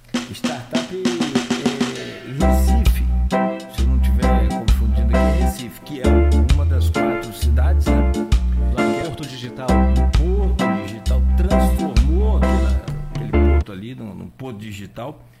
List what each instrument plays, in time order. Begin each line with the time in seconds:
0.14 snare
0.44 snare
0.75 snare
1.05 snare
1.20 snare
1.35 snare
1.50 snare
1.66 snare
1.81 snare
1.95 crash
2.40 sub bass C2, clean electric guitar G3 C4 E4 G4, upright piano E4 G4 C5 E5, closed hi-hat
2.67 clean electric guitar G3 C4 E4 G4, closed hi-hat
2.85 sub bass B1, kick, cross-stick, closed hi-hat
3.31 clean electric guitar G3 C4 E4 G4, upright piano E4 G4 C5 E5, closed hi-hat
3.60 closed hi-hat
3.78 sub bass C2, cross-stick, closed hi-hat
4.22 sub bass B1, clean electric guitar G3 C4 E4 G4, upright piano E4 G4 C5 E5, closed hi-hat
4.50 clean electric guitar G3 C4 E4 G4, closed hi-hat
4.68 sub bass C2, kick, cross-stick, closed hi-hat
4.97 upright piano C5 E5
5.13 clean electric guitar G3 C4 E4 G4, upright piano E4 G4 C5 E5, open hi-hat
5.41 clean electric guitar G3 C4 E4 G4, closed hi-hat
5.59 closed hi-hat
6.04 sub bass D2, clean electric guitar A3 D4 F4 A4, upright piano F4 A4 D5 F5, closed hi-hat
6.32 clean electric guitar A3 D4 F4 A4, closed hi-hat
6.49 sub bass E2, kick, cross-stick, closed hi-hat
6.94 clean electric guitar A3 D4 F4 A4, upright piano F4 A4 D5 F5, closed hi-hat
7.23 closed hi-hat
7.41 sub bass D2, closed hi-hat
7.86 sub bass C2, clean electric guitar A3 D4 F4 A4, upright piano F4 A4 D5 F5, closed hi-hat
8.14 clean electric guitar A3 D4 F4 A4, closed hi-hat
8.32 sub bass B1, kick, cross-stick, closed hi-hat
8.60 upright piano D5 F5
8.77 clean electric guitar A3 D4 F4 A4, upright piano F4 A4 D5 F5, open hi-hat
9.05 closed hi-hat
9.23 closed hi-hat
9.68 sub bass C2, clean electric guitar G3 C4 E4 G4, upright piano E4 G4 C5 E5, closed hi-hat
9.96 clean electric guitar G3 C4 E4 G4, closed hi-hat
10.13 sub bass B1, kick, cross-stick, closed hi-hat
10.59 clean electric guitar G3 C4 E4 G4, upright piano E4 G4 C5 E5, closed hi-hat
10.88 closed hi-hat
11.06 sub bass C2, closed hi-hat
11.51 sub bass B1, clean electric guitar G3 C4 E4 G4, upright piano E4 G4 C5 E5, closed hi-hat
11.78 clean electric guitar G3 C4 E4 G4, closed hi-hat
11.96 sub bass C2, kick, cross-stick, closed hi-hat
12.24 upright piano C5 E5
12.42 clean electric guitar G3 C4 E4 G4, upright piano E4 G4 C5 E5, open hi-hat
12.69 closed hi-hat
12.88 high tom
13.15 high tom
13.33 sub bass D2, clean electric guitar A3 D4 F4 A4, upright piano F4 A4 D5 F5